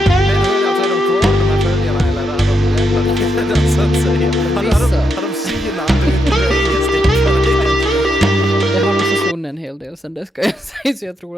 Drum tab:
RD |xxxxxxxxxxxx|xxxxxxxxxxxx|
SD |---o--------|---o-----o-o|
BD |o----o------|o-----o-----|